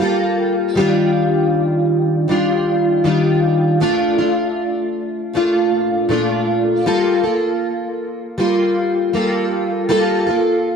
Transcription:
0.00 G3 A#3 F4 A4
0.75 D#3 G3 D4
0.80 F4
2.28 D#3 G3 D4 F4
3.04 D#3 G3 D4 F4
3.80 A#2 A3 D4 F4
4.18 A3 D4 F4
5.33 A#2 A3 D4 F4
6.09 A#2 A3 D4 F4
6.86 G3 A#3 F4 A4
7.24 A#3 F4 A4
8.38 G3 A#3 F4 A4
9.13 G3 A#3 F4 A4
9.89 G3 A#3 F4 A4
10.27 A#3 F4 A4

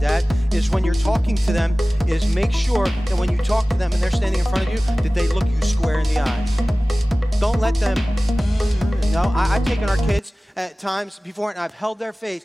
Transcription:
0.09 G#1 G#4, open hi-hat
0.20 G#1, closed hi-hat
0.30 A#3, kick, closed hi-hat
0.41 G#1
0.51 G#1 G#3, open hi-hat
0.63 G#1, open hi-hat
0.73 A#3, kick, closed hi-hat
0.84 G#1 E4
0.94 G#1, open hi-hat
1.05 G#1 D#4, closed hi-hat
1.15 A#3, kick, closed hi-hat
1.26 G#1 G#3
1.37 G#1, open hi-hat
1.48 G#1 G#3, closed hi-hat
1.58 G#3, kick, closed hi-hat
1.69 G#1
1.79 G#1 G#4, cross-stick, open hi-hat
1.90 G#1, closed hi-hat
2.00 A#3, kick, closed hi-hat
2.12 G#1, cross-stick
2.22 G#1 G#3, open hi-hat
2.33 G#1, closed hi-hat
2.43 A#3, kick, cross-stick, closed hi-hat
2.54 G#1 E4
2.64 G#1, open hi-hat
2.75 G#1 B3, cross-stick, closed hi-hat
2.85 kick, snare, closed hi-hat
2.97 G#1 G#3
3.07 G#1, cross-stick, open hi-hat
3.18 G#1 A#3, closed hi-hat
3.28 G#3, kick, closed hi-hat
3.39 G#1, cross-stick
3.49 G#1 G#4, open hi-hat
3.60 G#1, closed hi-hat
3.70 A#3, kick, cross-stick, closed hi-hat
3.82 G#1
3.92 G#1 G#3, open hi-hat
4.03 G#1, cross-stick, open hi-hat
4.13 A#3, kick, closed hi-hat
4.24 G#1 E4
4.34 G#1, cross-stick, open hi-hat
4.46 G#1 B3, closed hi-hat
4.56 kick, snare, closed hi-hat
4.67 G#1 G#3, cross-stick
4.77 G#1, open hi-hat
4.88 G#1 A#3, closed hi-hat
4.98 G#3, kick, cross-stick, closed hi-hat
5.09 G#1
5.19 G#1 G#4, open hi-hat
5.31 G#1, cross-stick, closed hi-hat
5.41 A#3, kick, closed hi-hat
5.52 G#1
5.62 G#1 G#3, cross-stick, open hi-hat
5.73 G#1, closed hi-hat
5.83 A#3, kick, closed hi-hat
5.95 G#1 E4, cross-stick
6.05 G#1, open hi-hat
6.16 G#1 B3, closed hi-hat
6.26 kick, cross-stick, snare, closed hi-hat
6.37 G#1 G#3
6.47 G#1, open hi-hat
6.58 G#1 A#3, cross-stick, closed hi-hat
6.69 G#3, kick, closed hi-hat
6.80 G#1
6.90 G#1 G#4, cross-stick, open hi-hat
7.01 G#1, closed hi-hat
7.11 A#3, kick, closed hi-hat
7.22 G#1, cross-stick
7.32 G#1 G#3, open hi-hat
7.43 G#1, open hi-hat
7.54 A#3, kick, cross-stick, closed hi-hat
7.65 G#1 E4
7.75 G#1, open hi-hat
7.86 G#1 B3, cross-stick, closed hi-hat
7.96 kick, snare, closed hi-hat
8.07 G#1 G#3
8.17 G#1, cross-stick, open hi-hat
8.29 G#1 A#3, closed hi-hat
8.39 G#2 D#3 G#3, kick, closed hi-hat, crash, sub drop
8.50 G#1
8.60 G#1 G#4, cross-stick, open hi-hat
8.71 G#1, closed hi-hat
8.81 A#3, kick, closed hi-hat
8.92 G#1, cross-stick
9.02 G#1 G#3, open hi-hat
9.14 G#1, closed hi-hat
9.24 A#3, kick, cross-stick, closed hi-hat
9.35 G#1 E4
9.45 G#1, open hi-hat
9.56 G#1 B3, cross-stick, closed hi-hat
9.66 kick, snare, closed hi-hat
9.77 G#1 G#3
9.88 G#1, cross-stick, open hi-hat
9.99 G#1 A#3, closed hi-hat
10.09 G#3, kick, closed hi-hat

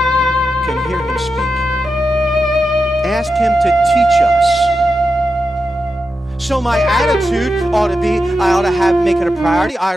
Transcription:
Already playing: C2 C5
0.68 A#4
0.77 C5
0.85 A#4
0.93 C5
0.99 A#4
1.08 C5
1.16 A#4
1.38 C5
1.88 D#5
3.26 F5
3.87 C2
6.72 D#5
6.88 C5
7.01 A#4
7.14 G4
7.25 F4
7.36 G4
7.48 G4
7.61 F4
8.24 F#4
8.41 F4
8.59 F#4
8.76 F4
9.32 C2
9.38 D#4
9.66 F4

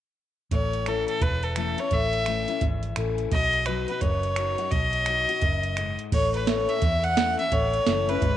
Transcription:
0.51 A1 A2 C#5, kick, closed hi-hat
0.73 closed hi-hat
0.86 E3 A3 C#4 E4 A4, finger snap, closed hi-hat
1.08 A4, closed hi-hat
1.21 E1 E2 B4, kick, closed hi-hat
1.43 A4, closed hi-hat
1.56 E3 A3 C#4 E4 A4, finger snap, closed hi-hat
1.78 C#4 E4 C#5, closed hi-hat
1.91 A1 A2 E5, kick, closed hi-hat
2.13 closed hi-hat
2.26 E3 A3 C#4 E4, finger snap, closed hi-hat
2.48 C#4 E4, closed hi-hat
2.61 G#1 E2, kick, closed hi-hat
2.83 closed hi-hat
2.96 A1 E3 A3 C#4 E4, finger snap, closed hi-hat
3.18 closed hi-hat
3.32 B1 B2 D#5, kick, closed hi-hat
3.53 closed hi-hat
3.66 F#3 B3 D#4 F#4 B4, finger snap, closed hi-hat
3.88 D#4 F#4 B4, closed hi-hat
4.01 F#1 F#2 C#5, kick, closed hi-hat
4.23 closed hi-hat
4.36 F#3 B3 D#4 F#4, finger snap, closed hi-hat
4.58 D#4 F#4, closed hi-hat
4.71 B1 B2 D#5, kick, closed hi-hat
4.93 closed hi-hat
5.06 F#3 B3 D#4 F#4, finger snap, closed hi-hat
5.29 D#4 F#4, closed hi-hat
5.42 F#1 F#2, kick, closed hi-hat
5.63 closed hi-hat
5.77 G#2, finger snap, closed hi-hat
5.99 closed hi-hat
6.12 A1 A2 C#5, kick, closed hi-hat, crash
6.34 B4, closed hi-hat
6.47 E3 A3 C#4 E4 C#5, snare, closed hi-hat
6.69 E5, closed hi-hat
6.82 E2, kick, closed hi-hat
7.03 F#5, closed hi-hat
7.17 E3 A3 C#4 E4, snare, closed hi-hat
7.38 C#4 E4 E5, closed hi-hat
7.52 A1 A2 C#5, kick, closed hi-hat
7.74 closed hi-hat
7.87 F#1 E3 A3 C#4 E4, snare, closed hi-hat
8.09 C#4 E4 B4, closed hi-hat
8.22 G#1 G#2, kick, closed hi-hat

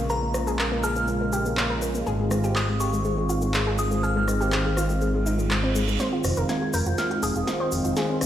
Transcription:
Already playing: A#1 C#3 G#3 A#3 F4
0.09 A#4 A#5, cabasa
0.23 A#3
0.34 A#3, cross-stick, cabasa
0.47 G#4, cabasa
0.59 A#3, clap, cabasa
0.72 A#3
0.83 G#4 F6, cabasa
0.96 A#3, cabasa
1.07 A#3, cabasa
1.21 A#3
1.33 G4, cabasa
1.45 A#3, cabasa
1.57 A#3, clap, cabasa
1.70 A#4
1.82 A#3, cabasa
1.95 A#3, cabasa
2.06 G#1 D#3 C4 F4 G#4, cabasa
2.19 G#3
2.31 G#3, cross-stick, cabasa
2.44 G4, cabasa
2.56 G#3 D#6, clap, cabasa
2.68 G#3
2.80 G4 C#6, cabasa
2.93 G#3, cabasa
3.04 G#3, cabasa
3.18 G#3
3.29 F4, cabasa
3.42 G#3, cabasa
3.54 G#3, clap, cabasa
3.67 G#4
3.78 G#3 D#6, cabasa
3.91 G#3, cabasa
4.03 G#4 F6, cabasa
4.16 G#3
4.28 G#3, cross-stick, cabasa
4.41 G4, cabasa
4.52 G#3, clap, cabasa
4.65 G#3
4.77 F4, cross-stick, cabasa
4.89 G#3, cabasa
5.01 G#3, reverse cymbal, cabasa
5.14 G#3
5.26 D#4, cabasa
5.39 G#3, cabasa
5.51 G#3, clap, cabasa
5.63 C4
5.75 G#3, cabasa
5.88 G#3, cabasa
6.00 D#3 G#3 C4 F4 C5, snare, closed hi-hat, riser, cabasa
6.13 F4
6.24 F1 F4, cross-stick, open hi-hat, cabasa
6.37 F1 A#4, closed hi-hat, cabasa
6.49 F4 G#6, snare, closed hi-hat, cabasa
6.62 F4
6.73 F1 A#4 G6, open hi-hat, cabasa
6.86 F1 F4, closed hi-hat, cabasa
6.98 F4 F6, snare, closed hi-hat, cabasa
7.11 F4, closed hi-hat
7.23 F1 G#4 D#6, open hi-hat, cabasa
7.36 F1 F4, closed hi-hat, cabasa
7.47 F4, snare, closed hi-hat, cabasa
7.60 C5
7.72 F1 F4, open hi-hat, cabasa
7.85 F1 F4, closed hi-hat, cabasa
7.96 G#4, snare, closed hi-hat, cabasa
8.09 C4
8.21 F1 C4, cross-stick, open hi-hat, cabasa

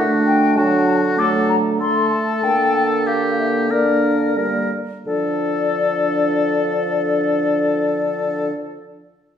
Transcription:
Already playing: D3 A3 D4 F#4
0.26 G5
0.57 F#3 D4 F#4 A5
0.87 A5
1.17 F#3 A3 A4 D6
1.49 A#5
1.80 A3 A4 C6
2.10 A5
2.43 D3 A#3 G5
2.76 G5
3.07 G4 F5
3.39 E5
3.70 A#3 D4 A#4 D5
4.36 G3 A#3 A#4
5.06 D3 F3 D4 A4 D5

